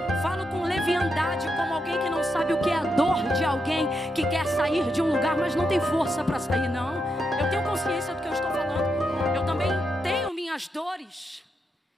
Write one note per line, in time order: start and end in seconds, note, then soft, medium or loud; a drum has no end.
0.00 2.09 C2 medium
0.00 0.43 G2 medium
0.00 1.00 C3 medium
0.00 1.34 C5 medium
0.00 1.77 D#5 medium
0.00 0.88 F5 medium
0.09 0.83 G5 loud
0.09 tabla tin loud
0.09 tabla ge medium
0.43 2.64 G2 medium
0.54 tabla te medium
0.66 tabla te medium
0.77 1.06 G#5 loud
0.77 tabla ke medium
0.88 2.84 F5 medium
0.88 tabla te medium
1.00 1.54 C3 medium
1.00 1.53 G5 loud
1.00 tabla tin medium
1.00 tabla ge medium
1.11 2.98 A#5 loud
1.24 tabla na medium
1.47 1.64 G#5 medium
1.47 tabla tin medium
1.54 3.17 C3 medium
1.58 3.30 G5 medium
1.70 tabla na medium
1.93 4.57 C5 medium
1.93 tabla na medium
2.10 4.26 C2 medium
2.16 2.39 D5 medium
2.39 2.69 D5 medium
2.39 tabla te medium
2.50 tabla te medium
2.61 4.81 G2 medium
2.61 4.51 D#5 medium
2.61 tabla ke medium
2.73 tabla te medium
2.84 2.91 F5 medium
2.84 tabla te medium
2.91 2.97 F5 medium
2.96 3.04 F5 medium
2.96 tabla te medium
3.05 3.10 F5 medium
3.05 tabla ke medium
3.11 3.17 F5 medium
3.17 3.72 C3 medium
3.17 4.23 F5 medium
3.17 tabla te medium
3.25 3.36 G#5 medium
3.30 5.37 G5 loud
3.30 tabla tin loud
3.30 tabla ge medium
3.72 5.36 C3 medium
3.77 tabla na medium
4.23 6.05 F5 medium
4.23 tabla tin medium
4.23 tabla ge medium
4.27 8.12 C2 medium
4.45 4.52 D5 medium
4.53 4.57 D5 medium
4.57 4.64 D5 medium
4.64 4.72 D5 medium
4.69 4.77 D5 medium
4.69 tabla tin medium
4.78 6.50 G2 medium
4.78 5.38 D5 medium
5.14 7.78 C5 medium
5.14 tabla na medium
5.36 5.90 C3 medium
5.36 5.60 D5 medium
5.59 5.88 D5 medium
5.59 tabla na medium
5.59 tabla ge medium
5.82 7.65 D#5 medium
5.82 tabla te medium
5.90 7.03 C3 medium
6.05 7.53 F5 medium
6.05 tabla te medium
6.17 tabla te medium
6.28 tabla ke medium
6.38 tabla te medium
6.50 8.63 G2 medium
6.50 7.38 G5 loud
6.50 tabla tin loud
6.50 tabla ge loud
6.96 tabla na medium
7.03 7.57 C3 medium
7.18 9.06 A#5 loud
7.18 tabla na medium
7.32 7.49 G#5 loud
7.40 7.85 G5 medium
7.40 tabla tin medium
7.40 tabla ge medium
7.54 9.17 C3 medium
7.54 7.74 F5 medium
7.65 8.50 D#5 medium
7.75 9.25 F5 medium
7.85 9.19 G5 medium
7.85 tabla tin medium
8.12 10.24 C2 medium
8.31 9.54 C5 medium
8.31 tabla na medium
8.50 8.60 D#5 medium
8.54 8.79 D5 medium
8.64 10.29 G2 medium
8.76 9.06 D5 medium
8.76 tabla na medium
8.76 tabla ge medium
8.98 9.61 D#5 medium
8.98 tabla te medium
9.07 10.29 C6 soft
9.07 9.68 D6 soft
9.13 9.71 C3 medium
9.13 9.75 G#5 medium
9.13 10.29 A#5 soft
9.19 9.69 G5 medium
9.19 tabla na medium
9.19 tabla ge medium
9.26 9.63 F5 medium
9.42 tabla ge medium
9.52 10.29 A#4 soft
9.52 10.29 C5 soft
9.58 10.29 D5 medium
9.58 10.29 D#5 medium
9.63 10.29 F5 medium
9.63 tabla tin loud
9.63 tabla ge loud
9.69 10.29 C3 medium
9.69 10.29 G5 medium
10.10 tabla na medium
10.24 10.29 C2 medium